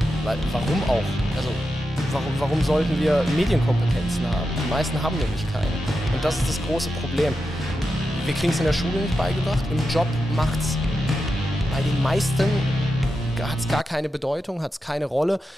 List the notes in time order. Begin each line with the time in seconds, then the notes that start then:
0.01 D#1 D#2, kick, open hi-hat
0.42 C1 C2, kick
0.65 D#1 D#2, snare, open hi-hat
0.87 G1 G2, kick
1.19 C1 C2, kick
1.31 open hi-hat
1.96 snare, open hi-hat
2.51 snare
2.60 F1 F2, kick, open hi-hat
3.04 snare
3.26 snare, open hi-hat
3.46 A#1 A#2, kick
3.91 F1 F2, kick, open hi-hat
4.33 D#1 D#2, kick
4.56 snare, open hi-hat
5.11 snare
5.21 G#1 G#2, kick, open hi-hat
5.63 F1 F2, kick, snare
5.86 G#1 G#2, snare, open hi-hat
6.07 C2 C3, kick
6.40 F1 F2, kick
6.52 open hi-hat
7.16 snare, open hi-hat
7.60 snare
7.70 floor tom
7.82 C1 C2, kick, open hi-hat, splash
8.25 snare
8.47 snare, open hi-hat
8.68 F1 F2, kick
9.12 C1 C2, kick, open hi-hat
9.54 A#1 A#2, kick
9.77 snare, open hi-hat
10.33 snare
10.42 D#1 D#2, kick, open hi-hat
10.84 C1 C2, kick
11.07 D#1 D#2, snare, open hi-hat
11.28 G1 G2, kick
11.61 C1 C2, kick
11.73 open hi-hat
12.38 snare, open hi-hat
13.02 A#1 A#2, kick, open hi-hat
13.68 snare, open hi-hat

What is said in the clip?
weil, warum auch? Also warum, warum sollten wir Medienkompetenzen haben? Die meisten haben nämlich keine. Und das ist das große Problem. Wir kriegen es in der Schule nicht beigebracht. Im Job macht's bei den meisten hat es gar keine Bedeutung, hat es keine Rolle.